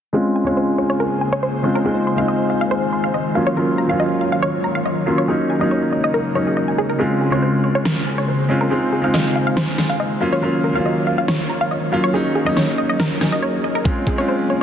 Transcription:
0.13 G#3 C4 C#4 F4 G#4 C5
0.36 G#5
0.44 G#3 C4 C#4 C#5
0.48 F4
0.57 C5
0.78 C#5
0.90 C#5
1.00 A#4
1.21 G#5
1.33 C#5
1.43 C5
1.63 G#3 C4 C#4 F4 C#5
1.75 A#4
1.84 D#3 G#3 C4 D#4 F4 G#4
2.07 C6
2.16 G#3 C4 D#4 F4 F5
2.28 D#5
2.50 F5
2.61 F5
2.71 C5
2.93 C6
3.04 F5
3.14 D#5
3.35 F#3 A#3 C#4 F4 C#5 F5
3.47 C#5
3.56 F#3 A#3 C#4 F4 A#4
3.78 A#5
3.87 F#3 A#3 C#4 F4 F5
4.00 D#5
4.21 F5
4.32 F5
4.42 C#5
4.64 A#5
4.75 F5
4.85 D#5
5.06 F#3 A#3 C#4 F4 F5
5.18 C#5
5.27 C#3 F#3 A#3 C#4 D#4 G#4
5.50 G#5
5.59 F#3 A#3 C#4 D#4 D#5
5.71 C#5
5.93 D#5
6.04 D#5
6.14 A#4
6.34 F#3 A#3 C#4 D#4 C#5
6.47 G#4
6.57 D#5
6.68 G#5
6.78 G#4
6.89 A#4
6.99 G#3 C4 C#4 F4 G#4 C5
7.21 G#4
7.30 G#3 C4 C#4 C#5
7.34 F4
7.42 C5
7.64 C#5
7.75 C#5
7.85 A#4, snare
8.07 G#5
8.18 C#5
8.28 C5
8.49 G#3 C4 C#4 F4 C#5
8.61 A#4
8.70 D#3 G#3 C4 D#4 F4 G#4
8.93 G#4
9.02 G#3 C4 D#4 F5
9.06 F4
9.14 D#5, snare
9.36 F5
9.47 F5
9.57 C5, snare
9.78 C6, snare
9.90 F5
10.00 D#5
10.20 F#3 A#3 C#4 F4 C#5 F5
10.33 C#5
10.41 F#3 A#3 C#4 F4 A#4
10.64 A#4
10.73 F#3 A#3 C#4 F4 F5
10.86 D#5
11.07 F5
11.18 F5
11.28 C#5, snare
11.50 A#5
11.61 F5
11.71 D#5
11.92 F#3 A#3 C#4 F4 F5
12.04 C#5
12.13 F#3 A#3 C#4 D#4 G#4
12.35 G#4
12.45 F#3 A#3 C#4 D#5
12.49 D#4
12.57 C#5, snare
12.78 D#5
12.89 D#5
13.00 A#4, snare
13.20 F#3 A#3 C#4 D#4 G#5, snare
13.32 D#5
13.43 C#5
13.64 D#5
13.75 A#4
13.84 G#3 C4 C#4 F4 G#4, kick
14.07 G#4, kick
14.16 G#3 C4 C#4 C#5
14.20 F4
14.28 C5
14.50 C#5

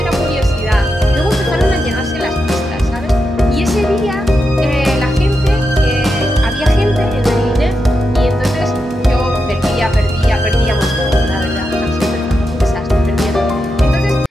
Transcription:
Already playing: C4 F4 G#4 A#4 D#5
0.00 F1
0.12 C4 F4 G#4 D5 F6, snare, clap, ride
0.20 D#5
0.28 ride
0.42 F1 F6, kick, ride
0.58 ride
0.71 C4 F4 G#4 F5 G6, kick, ride
0.87 ride
1.00 C2 C4 F4 G#4 D#5, kick, ride
1.15 G#6, ride
1.32 snare, clap, ride
1.45 C4 F4 G#4 A#4
1.60 D#2 D#3 A#3 F4 G4 D#5 G6, kick, crash
1.76 ride
1.91 ride
2.19 A#3 F4 G4 D#5 D#6, ride
2.36 D#2, ride
2.49 A#3 F4 G4 C5, snare, clap, ride
2.79 D#2, kick, ride
2.95 ride
3.08 A#3 F4 G4 D#5, kick, ride
3.38 D2 A#3 F4 G4 D#5, kick, ride
3.54 ride
3.68 snare, clap, ride
3.82 A#3 F4 G4 D#5, ride
3.98 ride
4.12 ride
4.27 C2 C3 C4 D#4 G4 D#5 D#6, kick, ride
4.42 ride
4.57 C4 D#4 G4 D#5, ride
4.72 C2, ride
4.86 C4 D#4 G4 D#5 F6, snare, clap, ride
5.01 ride
5.16 C2, kick, ride
5.32 snare, ride
5.46 C4 D#4 G4 F5 G6, kick, ride
5.62 ride
5.75 G1 C4 D#4 G4 D#5, kick, ride
5.91 ride
6.05 G6, snare, clap, ride
6.20 C4 D#4 G4 D5, ride
6.36 G#6, kick, ride
6.52 ride
6.66 G#1 G#2 B3 F4 G#4 D#5, kick, ride
6.81 ride
6.95 B3 F4 G#4 D#5, ride
7.11 G#1, ride
7.25 B3 F4 G#4 A#4, snare, clap, ride
7.55 G#1, kick, ride
7.71 ride
7.85 B3 F4 G#4 D#5, kick, ride
8.01 ride
8.15 G1 B3 F4 G#4 D#5, kick, ride
8.30 ride
8.44 snare, clap, ride
8.59 B3 F4 G#4 D#5
8.75 ride
8.90 ride
9.03 F1 C4 F4 G#4 D#5 D#6, kick, ride
9.20 ride
9.33 C4 F4 G#4 D#5, ride
9.49 F1, ride
9.63 C4 F4 G#4 D#5 F6, snare, clap, ride
9.79 ride
9.93 F1, kick, ride
10.09 ride
10.22 C4 F4 G#4 D#5 G6, kick, ride
10.53 C2 C4 F4 G#4 A#4, kick, ride
10.66 G#6, ride
10.82 snare, clap, ride
10.97 C4 F4 G#4 C5
11.11 D#2 D#3 A#3 F4 G4 D#5 G6, kick, ride
11.27 ride
11.42 F6, ride
11.57 ride
11.71 A#3 F4 G4 D#5 D#6, ride
11.86 D#2, ride
12.01 A#3 F4 G4 D#5, snare, clap, ride
12.31 D#2, kick, ride
12.46 snare, ride
12.60 A#3 F4 G4 D#5, kick, ride
12.89 D2 A#3 F4 G4 D#5, kick, ride
13.05 ride
13.19 G5, snare, clap, ride
13.34 A#3 F4 G4 D5
13.49 C6, ride
13.64 ride
13.79 C2 C3 C4 D#4 G4 D#5 D#6, kick, ride
13.93 ride
14.09 C4 D#4 G4 C5, ride

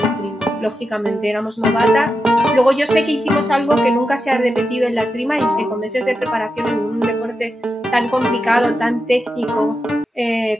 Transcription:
Already playing: G5 A5 A#5
0.00 D4 D5
0.05 taiko rim, taiko high
0.27 A#4
0.41 D5
0.47 D4, taiko rim, taiko high
0.93 A#4
1.06 A3
1.64 G3 G4, taiko rim, taiko high
1.80 A3 A#4
1.87 A4
2.06 taiko rim, taiko high
2.25 A#3 A#4
2.37 G5 A5 A#5
2.44 D4 D5 D#5
2.89 A3 A4
3.28 G3 G4, taiko rim, taiko high
3.71 A#3, taiko rim, taiko high
3.77 A#4
4.32 A#3
4.56 A3 A4
4.98 A3 A4
5.38 G3 D#4
5.67 G4
6.01 G3
6.15 G3
6.22 D#3 D#4
6.58 D#4
6.65 D3 D4
7.02 A3 A4
7.63 A3
7.84 G3 G4
8.01 A5 A#5
8.08 G5
8.13 D5 D#5
8.21 G4 A4 A#4
8.25 G3
8.45 D#4 G4
8.53 A3 A#3 D4
8.59 G3
8.64 D#3 D4
8.83 D#4
9.26 D#3
9.43 D3
9.48 D4
9.84 D3
9.89 D4

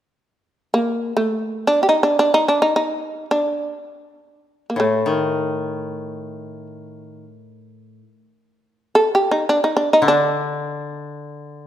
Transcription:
0.74 A#3
1.17 A3
1.67 D4
1.83 G4
1.89 D#4
2.03 D4
2.19 D4
2.34 D#4
2.48 D4
2.62 D#4
2.76 D#4
3.31 D4
4.70 A#3
4.76 A2 A3
5.06 D#3
8.95 A4
9.15 G4
9.31 D#4
9.49 D4
9.64 D#4
9.77 D4
9.93 D#4
10.02 D3
10.08 D4

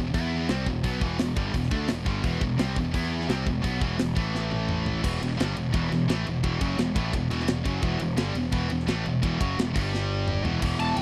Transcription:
Already playing: E1 E2 B2
0.14 E2 E3 B3 E4, kick, open hi-hat
0.48 C2 C3 G3 C4, snare, open hi-hat
0.66 E1 E2 B2, kick
0.84 B1 B2 F#3 B3, kick, open hi-hat
1.01 E1 E2 B2 E3, kick
1.19 E1 E2 B2, snare, open hi-hat
1.36 G1 G2 D3 G3, kick
1.54 E1 E2 B2, kick, open hi-hat
1.63 snare
1.71 D2 D3 A3 D4, kick
1.88 E1 E2 B2, snare, open hi-hat
2.06 G1 G2 D3 G3, kick
2.23 E1 E2 B2 E3, kick, open hi-hat
2.41 E1 E2 B2, kick
2.58 C2 C3 G3 C4, snare, open hi-hat
2.76 E1 E2 B2, kick
2.94 E2 E3 B3 E4, kick, open hi-hat
3.04 snare
3.21 snare
3.28 C2 C3 G3 C4, snare, open hi-hat
3.46 E1 E2 B2, kick
3.62 B1 B2 F#3 B3, kick, open hi-hat
3.80 E1 E2 B2 E3, kick
3.98 E1 E2 B2, snare, open hi-hat
4.15 A1 A2 E3 A3, kick
4.35 snare
4.51 high tom
4.69 mid tom
4.86 floor tom
5.03 E1 E2 B2 E3, kick, crash
5.21 E1 E2 B2, ride
5.37 G1 G2 D3 G3, snare, ride
5.56 E1 E2 B2, ride
5.73 E1 E2 B2 E3, kick, ride
5.90 E1 E2 B2, snare, ride
6.08 A1 A2 E3 A3, snare, ride
6.25 E1 E2 B2, ride
6.43 E1 E2 B2 E3, kick, ride
6.61 F#1 F#2 C#3 F#3, kick, ride
6.78 E1 E2 B2, snare, ride
6.95 A1 A2 E3 A3, kick, ride
7.12 E1 E2 B2, kick, ride
7.31 E1 E2 B2 E3, snare, ride
7.40 snare
7.47 E1 E2 B2, snare, ride
7.65 F#1 F#2 C#3 F#3, kick, ride
7.82 E1 E2 B2 E3, kick, ride
8.00 E1 E2 B2, ride
8.17 G1 G2 D3 G3, snare, ride
8.35 E1 E2 B2, ride
8.52 E1 E2 B2 E3, kick, ride
8.70 E1 E2 B2, ride
8.80 snare
8.87 A1 A2 E3 A3, snare, ride
9.05 E1 E2 B2, ride
9.22 E1 E2 B2 E3, kick, ride
9.40 F#1 F#2 C#3 F#3, kick, ride
9.58 E1 E2 B2, snare, ride
9.74 G1 G2 D3 G3, kick, crash
9.94 snare
10.28 mid tom
10.44 E1 E2 B2 E3, floor tom
10.61 E1 E2 B2 E3, kick, crash
10.79 E1 A5, ride
10.96 E1 G5, ride

